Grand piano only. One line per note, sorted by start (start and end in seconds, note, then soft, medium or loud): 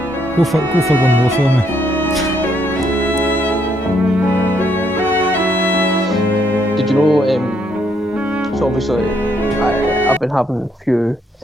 0.00 1.66 C#2 soft
0.00 0.41 C#4 soft
0.17 0.81 E4 soft
0.58 1.18 G#4 soft
0.97 1.55 E4 soft
1.32 1.69 C#4 soft
1.69 2.75 C#2 soft
2.05 2.64 C#4 soft
2.43 2.75 F#4 soft
2.43 2.76 A4 soft
2.79 3.83 C#2 soft
3.14 3.71 C#4 soft
3.50 3.83 E4 soft
3.50 3.83 G#4 soft
3.86 6.08 F#2 medium
4.22 4.82 C#4 soft
4.58 5.19 F#4 soft
4.96 5.57 A4 soft
5.34 5.96 F#4 soft
5.74 6.13 C#4 soft
6.11 8.50 G#2 soft
6.51 7.15 G#3 soft
6.91 7.56 D#4 soft
7.31 7.97 G#4 soft
7.70 8.37 D#4 soft
8.13 8.54 G#3 soft
8.53 10.17 C#2 soft
8.94 9.65 G#3 soft
9.38 10.06 E4 soft
9.82 10.17 G#4 soft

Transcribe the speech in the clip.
Go for go for one more for me. Did you know? Um, so obviously, I I've been having a few